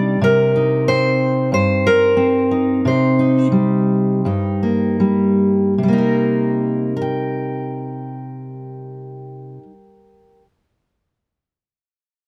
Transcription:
0, 0, Header, 1, 2, 480
1, 0, Start_track
1, 0, Key_signature, -3, "minor"
1, 0, Tempo, 650759
1, 167, Time_signature, 4, 2, 24, 8
1, 1608, Tempo, 692042
1, 3048, Tempo, 761421
1, 4008, Tempo, 786370
1, 7972, End_track
2, 0, Start_track
2, 0, Title_t, "Steel-string acoustic guitar"
2, 0, Program_c, 0, 25
2, 0, Note_on_c, 0, 48, 65
2, 0, Note_on_c, 0, 55, 54
2, 0, Note_on_c, 0, 62, 46
2, 0, Note_on_c, 0, 63, 42
2, 0, Note_on_c, 0, 74, 95
2, 134, Note_off_c, 0, 55, 0
2, 137, Note_off_c, 0, 63, 0
2, 139, Note_off_c, 0, 62, 0
2, 150, Note_off_c, 0, 48, 0
2, 158, Note_on_c, 0, 48, 69
2, 165, Note_off_c, 0, 74, 0
2, 175, Note_on_c, 0, 70, 81
2, 411, Note_on_c, 0, 63, 40
2, 650, Note_on_c, 0, 72, 85
2, 655, Note_on_c, 0, 60, 58
2, 1120, Note_off_c, 0, 48, 0
2, 1120, Note_on_c, 0, 43, 57
2, 1126, Note_off_c, 0, 72, 0
2, 1128, Note_off_c, 0, 70, 0
2, 1134, Note_on_c, 0, 72, 82
2, 1376, Note_on_c, 0, 70, 80
2, 1596, Note_off_c, 0, 60, 0
2, 1599, Note_on_c, 0, 60, 61
2, 1836, Note_off_c, 0, 63, 0
2, 1839, Note_on_c, 0, 63, 42
2, 1843, Note_off_c, 0, 72, 0
2, 2070, Note_off_c, 0, 43, 0
2, 2074, Note_on_c, 0, 48, 65
2, 2090, Note_on_c, 0, 72, 67
2, 2307, Note_off_c, 0, 70, 0
2, 2309, Note_off_c, 0, 63, 0
2, 2309, Note_on_c, 0, 63, 41
2, 2534, Note_off_c, 0, 60, 0
2, 2536, Note_on_c, 0, 55, 55
2, 3044, Note_off_c, 0, 63, 0
2, 3044, Note_on_c, 0, 43, 52
2, 3047, Note_off_c, 0, 48, 0
2, 3052, Note_on_c, 0, 63, 42
2, 3282, Note_on_c, 0, 58, 38
2, 3509, Note_off_c, 0, 55, 0
2, 3516, Note_on_c, 0, 55, 51
2, 3526, Note_off_c, 0, 72, 0
2, 3977, Note_off_c, 0, 55, 0
2, 3980, Note_off_c, 0, 63, 0
2, 4006, Note_off_c, 0, 43, 0
2, 4010, Note_on_c, 0, 48, 49
2, 4041, Note_on_c, 0, 55, 48
2, 4065, Note_off_c, 0, 58, 0
2, 4072, Note_on_c, 0, 58, 46
2, 4099, Note_on_c, 0, 63, 45
2, 4132, Note_on_c, 0, 70, 43
2, 4730, Note_off_c, 0, 58, 0
2, 4732, Note_off_c, 0, 70, 0
2, 4732, Note_on_c, 0, 70, 50
2, 4763, Note_on_c, 0, 79, 55
2, 6325, Note_off_c, 0, 48, 0
2, 6355, Note_off_c, 0, 55, 0
2, 6413, Note_off_c, 0, 63, 0
2, 6840, Note_off_c, 0, 70, 0
2, 6856, Note_off_c, 0, 79, 0
2, 7972, End_track
0, 0, End_of_file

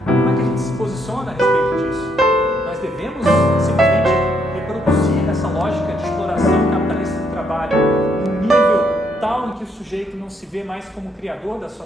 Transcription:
0, 0, Header, 1, 2, 480
1, 0, Start_track
1, 0, Tempo, 808625
1, 35, Time_signature, 4, 2, 24, 8
1, 1475, Tempo, 788436
1, 5762, End_track
2, 0, Start_track
2, 0, Title_t, "Grand piano"
2, 0, Program_c, 0, 0
2, 0, Control_c, 0, 64, 127
2, 37, Note_on_c, 0, 48, 52
2, 43, Control_c, 0, 64, 0
2, 44, Note_on_c, 0, 55, 45
2, 46, Note_on_c, 0, 47, 47
2, 47, Note_on_c, 0, 64, 62
2, 159, Control_c, 0, 64, 127
2, 828, Note_on_c, 0, 71, 87
2, 840, Note_on_c, 0, 67, 57
2, 1011, Note_off_c, 0, 64, 0
2, 1020, Note_on_c, 0, 64, 46
2, 1292, Note_off_c, 0, 67, 0
2, 1297, Note_on_c, 0, 72, 92
2, 1315, Note_on_c, 0, 69, 68
2, 1324, Note_off_c, 0, 71, 0
2, 1762, Note_off_c, 0, 72, 0
2, 1771, Note_off_c, 0, 69, 0
2, 1926, Note_on_c, 0, 42, 45
2, 1946, Note_on_c, 0, 74, 90
2, 1947, Note_on_c, 0, 52, 41
2, 1954, Note_on_c, 0, 72, 65
2, 1958, Note_off_c, 0, 48, 0
2, 1962, Note_off_c, 0, 55, 0
2, 1963, Note_off_c, 0, 47, 0
2, 1966, Note_off_c, 0, 64, 0
2, 1966, Control_c, 0, 64, 0
2, 1970, Note_on_c, 0, 57, 41
2, 1993, Note_on_c, 0, 48, 53
2, 2086, Control_c, 0, 64, 127
2, 2255, Note_off_c, 0, 72, 0
2, 2268, Note_on_c, 0, 76, 82
2, 2272, Note_on_c, 0, 73, 67
2, 2283, Note_off_c, 0, 74, 0
2, 2423, Note_off_c, 0, 73, 0
2, 2425, Note_on_c, 0, 72, 69
2, 2430, Note_on_c, 0, 66, 54
2, 2437, Note_off_c, 0, 76, 0
2, 2882, Note_off_c, 0, 72, 0
2, 2884, Note_off_c, 0, 66, 0
2, 2897, Note_off_c, 0, 42, 0
2, 2907, Note_off_c, 0, 52, 0
2, 2918, Note_off_c, 0, 57, 0
2, 2920, Control_c, 0, 64, 0
2, 2922, Note_on_c, 0, 51, 43
2, 2925, Note_on_c, 0, 55, 44
2, 2926, Note_on_c, 0, 41, 49
2, 2927, Note_on_c, 0, 57, 43
2, 2927, Note_on_c, 0, 62, 55
2, 2930, Note_off_c, 0, 48, 0
2, 3010, Control_c, 0, 64, 127
2, 3399, Note_on_c, 0, 63, 50
2, 3637, Note_on_c, 0, 65, 47
2, 3766, Note_off_c, 0, 63, 0
2, 3837, Note_on_c, 0, 40, 53
2, 3849, Note_on_c, 0, 52, 51
2, 3853, Note_off_c, 0, 55, 0
2, 3862, Note_on_c, 0, 55, 48
2, 3867, Note_off_c, 0, 57, 0
2, 3869, Note_off_c, 0, 51, 0
2, 3871, Note_off_c, 0, 41, 0
2, 3871, Note_off_c, 0, 62, 0
2, 3872, Control_c, 0, 64, 0
2, 3876, Note_on_c, 0, 57, 51
2, 3889, Note_on_c, 0, 62, 52
2, 3905, Note_on_c, 0, 66, 57
2, 3963, Note_off_c, 0, 65, 0
2, 3985, Control_c, 0, 64, 127
2, 4655, Note_on_c, 0, 73, 80
2, 4665, Note_on_c, 0, 50, 41
2, 4666, Note_off_c, 0, 57, 0
2, 4666, Note_on_c, 0, 69, 57
2, 4673, Note_on_c, 0, 59, 34
2, 4675, Note_on_c, 0, 57, 34
2, 4680, Note_on_c, 0, 64, 38
2, 4687, Note_on_c, 0, 67, 41
2, 5123, Note_off_c, 0, 73, 0
2, 5129, Note_off_c, 0, 69, 0
2, 5138, Note_on_c, 0, 74, 110
2, 5150, Note_on_c, 0, 71, 73
2, 5604, Note_off_c, 0, 74, 0
2, 5610, Note_off_c, 0, 71, 0
2, 5762, Note_off_c, 0, 40, 0
2, 5762, Note_off_c, 0, 50, 0
2, 5762, Note_off_c, 0, 52, 0
2, 5762, Note_off_c, 0, 55, 0
2, 5762, Note_off_c, 0, 57, 0
2, 5762, Note_off_c, 0, 59, 0
2, 5762, Note_off_c, 0, 62, 0
2, 5762, Note_off_c, 0, 64, 0
2, 5762, Note_off_c, 0, 66, 0
2, 5762, Note_off_c, 0, 67, 0
2, 5762, End_track
0, 0, End_of_file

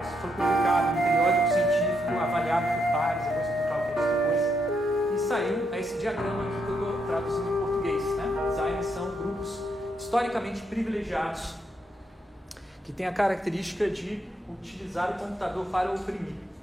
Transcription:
0, 0, Header, 1, 3, 480
1, 0, Start_track
1, 0, Key_signature, -3, "major"
1, 0, Tempo, 1109057
1, 899, Tempo, 1224490
1, 1379, Tempo, 1360544
1, 1859, Tempo, 1518987
1, 2339, Time_signature, 12, 3, 24, 8
1, 2339, Tempo, 1431981
1, 2819, Tempo, 1408451
1, 4931, End_track
2, 0, Start_track
2, 0, Title_t, "Flute"
2, 0, Program_c, 0, 73
2, 170, Note_on_c, 0, 79, 127
2, 391, Note_off_c, 0, 79, 0
2, 410, Note_on_c, 0, 77, 127
2, 654, Note_on_c, 0, 74, 117
2, 660, Note_off_c, 0, 77, 0
2, 784, Note_on_c, 0, 75, 101
2, 790, Note_off_c, 0, 74, 0
2, 902, Note_on_c, 0, 77, 123
2, 908, Note_off_c, 0, 75, 0
2, 1380, Note_on_c, 0, 75, 108
2, 1385, Note_off_c, 0, 77, 0
2, 1613, Note_on_c, 0, 74, 108
2, 1619, Note_off_c, 0, 75, 0
2, 1866, Note_on_c, 0, 68, 99
2, 1871, Note_off_c, 0, 74, 0
2, 2103, Note_on_c, 0, 70, 80
2, 2108, Note_off_c, 0, 68, 0
2, 2336, Note_off_c, 0, 70, 0
2, 2337, Note_on_c, 0, 67, 90
2, 3766, Note_off_c, 0, 67, 0
2, 4931, End_track
3, 0, Start_track
3, 0, Title_t, "Grand piano"
3, 0, Program_c, 1, 0
3, 0, Control_c, 1, 64, 127
3, 0, Note_on_c, 1, 27, 73
3, 0, Note_on_c, 1, 39, 81
3, 154, Note_off_c, 1, 27, 0
3, 157, Note_off_c, 1, 39, 0
3, 171, Note_on_c, 1, 62, 58
3, 174, Note_on_c, 1, 65, 64
3, 178, Note_on_c, 1, 70, 63
3, 881, Note_off_c, 1, 62, 0
3, 882, Note_off_c, 1, 65, 0
3, 884, Note_off_c, 1, 70, 0
3, 899, Note_on_c, 1, 46, 62
3, 1612, Note_on_c, 1, 62, 53
3, 1613, Note_on_c, 1, 65, 51
3, 1615, Note_on_c, 1, 70, 55
3, 2050, Note_off_c, 1, 46, 0
3, 2327, Note_off_c, 1, 62, 0
3, 2328, Note_off_c, 1, 65, 0
3, 2328, Note_off_c, 1, 70, 0
3, 2337, Note_on_c, 1, 34, 60
3, 2338, Note_on_c, 1, 27, 56
3, 2349, Control_c, 1, 64, 0
3, 2436, Control_c, 1, 64, 127
3, 3064, Note_on_c, 1, 67, 50
3, 3073, Note_on_c, 1, 70, 46
3, 3079, Note_on_c, 1, 75, 46
3, 3765, Note_off_c, 1, 34, 0
3, 3766, Note_off_c, 1, 27, 0
3, 4501, Note_off_c, 1, 67, 0
3, 4509, Note_off_c, 1, 70, 0
3, 4515, Note_off_c, 1, 75, 0
3, 4931, End_track
0, 0, End_of_file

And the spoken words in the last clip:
Isso foi publicado num periódico científico, avaliado por pares, eu vou explicar o que é isso depois. E saiu esse diagrama aqui que eu estou traduzindo em português. Né? Designers são grupos historicamente privilegiados que têm a característica de utilizar o computador para oprimir.